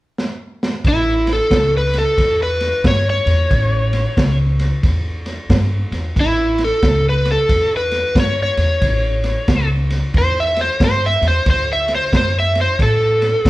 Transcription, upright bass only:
0.84 1.38 A1 medium
1.50 2.04 C#2 medium
2.17 2.71 E2 medium
2.84 3.18 G2 medium
3.26 3.46 E2 medium
3.51 4.04 A1 medium
4.17 4.70 C#2 medium
4.83 5.36 E2 medium
5.49 5.83 G2 medium
5.92 6.11 E2 medium
6.16 6.69 A1 medium
6.82 7.36 C#2 medium
7.49 8.02 E2 medium
8.15 8.49 G2 medium
8.57 8.77 E2 medium
8.81 9.35 A1 medium
9.48 10.01 C#2 medium
10.14 10.67 E2 medium
10.80 11.14 G2 medium
11.22 11.41 E2 medium
11.46 11.99 D2 medium
12.12 12.66 F#2 medium
12.79 13.32 A2 medium
13.45 13.49 C3 medium

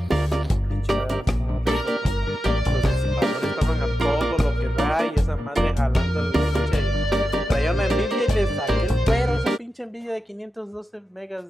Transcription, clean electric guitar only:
0.11 0.24 F4 medium
0.11 0.24 A#4 medium
0.11 0.25 D5 medium
0.32 0.42 F4 soft
0.32 0.41 A#4 soft
0.32 0.41 D5 medium
0.89 1.02 G4 medium
0.89 1.02 A#4 loud
0.89 1.03 D5 loud
1.10 1.19 G4 medium
1.10 1.19 A#4 medium
1.10 1.19 D5 medium
1.67 1.80 G4 medium
1.67 1.80 A#4 medium
1.67 1.80 D5 medium
1.87 1.97 G4 medium
1.87 1.97 A#4 medium
1.87 1.96 D5 medium
2.44 2.57 G4 medium
2.44 2.58 A#4 medium
2.44 2.58 D5 loud
3.22 3.35 G4 medium
3.22 3.36 A#4 loud
3.22 3.36 D5 loud
3.43 3.53 G4 soft
3.43 3.53 A#4 medium
3.43 3.52 D5 medium
4.01 4.14 F4 medium
4.01 4.14 A#4 medium
4.01 4.14 D5 medium
4.21 4.31 F4 medium
4.21 4.31 A#4 medium
4.21 4.30 D5 medium
4.79 4.91 F4 medium
4.79 4.92 A#4 medium
4.79 4.92 D5 medium
4.99 5.09 F4 medium
4.99 5.09 A#4 medium
4.99 5.08 D5 medium
5.56 5.69 F4 medium
5.56 5.69 A#4 medium
5.56 5.70 D5 loud
6.34 6.47 F4 medium
6.34 6.48 A#4 loud
6.34 6.48 D5 medium
6.54 6.65 F4 soft
6.54 6.64 A#4 medium
6.54 6.64 D5 medium
7.12 7.25 G4 medium
7.12 7.25 A#4 medium
7.12 7.26 D5 medium
7.33 7.43 G4 medium
7.33 7.42 A#4 medium
7.33 7.42 D5 medium
7.90 8.03 G4 medium
7.90 8.04 A#4 medium
7.90 8.04 D5 loud
8.11 8.21 G4 medium
8.11 8.20 A#4 medium
8.11 8.20 D5 medium
8.68 8.81 G4 medium
8.68 8.82 A#4 medium
8.68 8.82 D5 medium
9.46 9.58 G4 medium
9.46 9.58 A#4 medium
9.46 9.58 D5 medium

